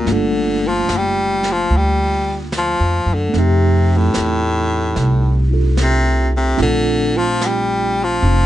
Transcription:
0.00 0.14 A#2 medium
0.04 0.85 G1 medium
0.04 3.27 A3 soft
0.04 3.34 A#3 soft
0.04 3.34 D4 soft
0.04 brush sweep soft
0.04 snare soft
0.09 0.70 D3 medium
0.09 3.36 F4 soft
0.68 0.99 F3 medium
0.89 1.67 F#1 medium
0.89 snare soft
0.89 hi-hat pedal soft
0.97 1.54 G3 medium
1.43 snare soft
1.52 1.79 F3 medium
1.70 2.75 D2 medium
1.70 brush sweep soft
1.77 2.39 G3 medium
2.52 snare soft
2.52 hi-hat pedal medium
2.58 3.16 F3 medium
2.80 3.05 F2 medium
3.06 3.31 F#2 medium
3.14 3.40 D3 medium
3.29 6.56 A3 soft
3.29 6.56 C4 soft
3.34 4.11 F2 medium
3.34 6.60 D#4 soft
3.34 brush sweep soft
3.34 snare soft
3.38 3.99 C3 medium
3.38 6.62 G4 soft
3.97 5.56 A2 medium
4.14 4.93 E2 medium
4.14 snare soft
4.14 hi-hat pedal medium
4.96 6.54 C2 medium
4.96 brush sweep soft
4.96 snare soft
5.50 6.56 D4 soft
5.50 6.58 F4 soft
5.50 6.60 A4 soft
5.77 6.31 C3 medium
5.77 snare soft
5.77 hi-hat pedal soft
6.36 6.59 C3 medium
6.57 8.18 A#1 medium
6.57 8.45 A3 soft
6.57 8.21 C4 soft
6.57 8.23 D4 soft
6.57 8.45 F4 medium
6.57 brush sweep soft
6.57 snare soft
6.62 7.19 D3 medium
7.18 7.47 F3 medium
7.41 snare soft
7.41 hi-hat pedal medium
7.46 8.05 G3 medium
8.04 8.45 F3 loud
8.22 8.45 F1 medium
8.22 8.45 C4 soft
8.22 8.45 D4 soft

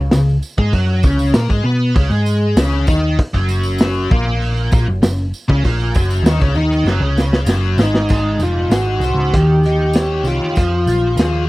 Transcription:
0.00 0.11 C#2 medium
0.00 0.10 C#3 medium
0.11 0.40 C#2 medium
0.11 0.36 C#3 medium
0.11 snare loud
0.11 open hi-hat medium
0.11 tambourine medium
0.29 tambourine soft
0.43 tambourine medium
0.58 0.72 G#2 medium
0.58 0.72 G#3 medium
0.58 0.73 G#4 loud
0.58 kick loud
0.73 1.02 F#2 loud
0.73 1.03 F#3 medium
0.73 1.03 F#4 loud
0.73 kick medium
0.73 open hi-hat medium
1.03 1.32 C#2 medium
1.03 1.34 C#3 loud
1.03 1.34 C#4 loud
1.03 kick loud
1.03 tambourine medium
1.19 tambourine medium
1.34 1.49 A#2 medium
1.34 1.49 A#3 medium
1.34 1.49 A#4 loud
1.34 snare loud
1.34 open hi-hat medium
1.34 tambourine medium
1.49 1.63 G#2 loud
1.49 1.64 G#3 medium
1.49 1.64 G#4 loud
1.49 kick loud
1.49 tambourine soft
1.64 1.93 B2 loud
1.64 1.95 B3 medium
1.64 1.95 B4 medium
1.94 2.09 C#2 loud
1.94 2.10 C#3 loud
1.94 2.10 C#4 medium
1.94 kick loud
1.94 open hi-hat medium
2.10 2.53 G#2 medium
2.10 2.56 G#3 medium
2.10 2.56 G#4 loud
2.10 tambourine soft
2.26 tambourine medium
2.56 2.85 C#2 loud
2.56 2.87 C#3 loud
2.56 2.87 C#4 loud
2.56 snare loud
2.56 open hi-hat medium
2.56 tambourine medium
2.72 tambourine soft
2.87 3.16 D#2 loud
2.87 3.17 D#3 loud
2.87 3.18 D#4 loud
2.87 kick loud
2.87 tambourine medium
3.19 kick loud
3.19 open hi-hat medium
3.34 4.07 F#1 medium
3.34 4.09 F#2 medium
3.34 4.10 F#3 loud
3.34 kick medium
3.49 tambourine medium
3.63 tambourine medium
3.78 snare loud
3.78 open hi-hat medium
3.78 tambourine medium
3.93 tambourine soft
4.10 4.68 A#1 loud
4.10 4.71 A#2 medium
4.10 4.71 A#3 loud
4.10 kick loud
4.42 open hi-hat medium
4.57 tambourine soft
4.72 4.86 A#1 medium
4.72 4.86 A#2 medium
4.72 4.87 A#3 loud
4.72 kick loud
4.72 tambourine medium
4.88 5.02 F#1 medium
4.88 5.01 F#2 medium
5.02 5.31 F#1 medium
5.02 5.27 F#2 medium
5.02 snare loud
5.02 open hi-hat medium
5.02 tambourine medium
5.18 tambourine soft
5.34 tambourine medium
5.48 5.63 C#2 medium
5.48 5.63 C#3 medium
5.48 5.63 C#4 loud
5.48 kick loud
5.64 5.93 A#1 loud
5.64 5.94 A#2 loud
5.64 5.94 A#3 loud
5.64 kick medium
5.64 open hi-hat medium
5.64 tambourine soft
5.80 tambourine soft
5.94 6.22 F#1 loud
5.94 6.24 F#2 loud
5.94 6.25 F#3 medium
5.94 kick loud
5.94 tambourine medium
6.10 tambourine medium
6.22 6.38 D#2 loud
6.22 6.40 D#3 loud
6.22 tambourine medium
6.26 6.40 D#4 loud
6.26 snare loud
6.26 open hi-hat medium
6.40 6.54 C#2 medium
6.40 6.55 C#3 medium
6.40 6.55 C#4 loud
6.40 kick loud
6.40 tambourine soft
6.55 6.83 D#2 medium
6.55 6.85 D#3 medium
6.55 6.86 D#4 loud
6.55 tambourine soft
6.72 tambourine soft
6.84 6.99 F#1 medium
6.84 7.01 F#2 loud
6.84 7.01 F#3 loud
6.84 snare medium
6.84 tambourine soft
7.00 7.44 C#2 medium
7.00 7.47 C#3 medium
7.00 7.47 C#4 loud
7.17 snare medium
7.17 tambourine medium
7.33 snare medium
7.33 tambourine soft
7.46 7.76 F#1 loud
7.46 7.78 F#2 medium
7.46 7.79 F#3 loud
7.46 snare medium
7.46 tambourine loud
7.63 tambourine soft
7.77 8.07 G#1 medium
7.77 8.09 G#2 medium
7.77 8.09 G#3 loud
7.77 snare loud
7.77 tambourine medium
7.83 8.44 D#4 medium
7.94 snare medium
7.94 tambourine soft
8.09 8.39 G#1 medium
8.09 9.33 G#3 medium
8.09 kick loud
8.09 crash medium
8.09 tambourine medium
8.39 8.69 F1 medium
8.39 9.33 D#4 medium
8.39 8.73 F4 medium
8.39 closed hi-hat medium
8.39 tambourine medium
8.70 8.99 G#1 medium
8.70 9.35 F#4 medium
8.70 9.33 G#4 medium
8.70 snare loud
8.70 closed hi-hat medium
8.70 tambourine loud
9.00 9.14 C2 medium
9.00 closed hi-hat medium
9.00 tambourine medium
9.04 9.34 C5 medium
9.14 9.30 C#2 medium
9.33 10.21 D#2 medium
9.33 10.57 D#3 medium
9.33 10.28 G4 medium
9.33 kick loud
9.33 closed hi-hat medium
9.33 tambourine soft
9.63 10.57 D#4 medium
9.63 closed hi-hat medium
9.63 tambourine soft
9.93 10.57 C#5 medium
9.93 snare loud
9.93 closed hi-hat medium
9.93 tambourine medium
10.24 10.39 C2 medium
10.24 11.45 F4 medium
10.24 10.57 G4 medium
10.24 closed hi-hat medium
10.24 tambourine medium
10.56 10.86 F2 medium
10.56 11.48 F3 medium
10.56 kick loud
10.56 closed hi-hat medium
10.56 tambourine medium
10.86 11.15 A#1 medium
10.86 11.48 F4 medium
10.86 closed hi-hat medium
10.86 tambourine medium
11.17 11.46 D#2 medium
11.17 11.48 G#4 medium
11.17 snare loud
11.17 closed hi-hat medium
11.17 tambourine medium

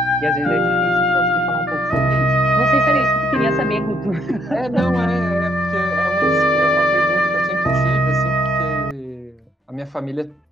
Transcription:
0.00 0.41 B1 medium
0.00 0.46 G5 loud
0.45 1.87 F3 soft
0.45 1.88 D4 soft
0.45 1.88 G4 soft
0.45 1.66 F5 loud
1.67 1.91 D5 medium
1.90 3.31 C2 medium
1.90 3.35 D#5 loud
3.34 4.73 D#3 soft
3.34 4.73 C4 soft
3.34 4.74 G4 soft
3.34 3.82 C5 medium
4.77 6.17 F2 medium
4.77 7.66 D5 loud
6.22 7.60 D#3 soft
6.22 7.61 C4 soft
6.22 7.61 G#4 soft
7.65 8.91 C2 medium
7.65 8.91 D#5 medium

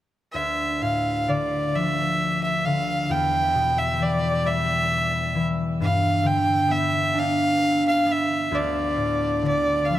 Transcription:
0.33 3.15 D2 soft
0.33 0.84 E5 medium
0.82 1.33 A2 soft
0.82 1.30 F5 medium
1.28 2.65 D3 soft
1.28 1.77 D5 medium
1.75 2.70 F3 soft
1.75 2.43 E5 medium
2.44 2.67 E5 medium
2.66 3.15 D3 soft
2.66 3.13 F5 medium
3.10 5.83 E2 medium
3.10 3.80 G5 medium
3.55 5.83 B2 soft
3.79 4.04 E5 medium
3.99 5.34 E3 soft
3.99 4.48 D5 medium
4.45 5.83 G3 soft
4.45 5.46 E5 medium
5.35 5.83 E3 soft
5.80 8.56 G2 medium
5.80 6.28 F5 medium
6.23 8.56 D3 soft
6.23 6.73 G5 medium
6.68 8.05 B3 soft
6.68 7.20 E5 medium
7.14 9.94 D4 soft
7.19 7.85 F5 medium
7.88 8.13 F5 medium
8.06 9.98 B3 soft
8.11 8.56 E5 medium
8.51 9.98 D2 medium
8.51 9.45 D5 medium
8.96 9.48 A2 soft
9.42 9.98 D3 soft
9.47 9.87 D5 medium
9.85 9.97 F5 soft
9.90 9.98 F3 soft

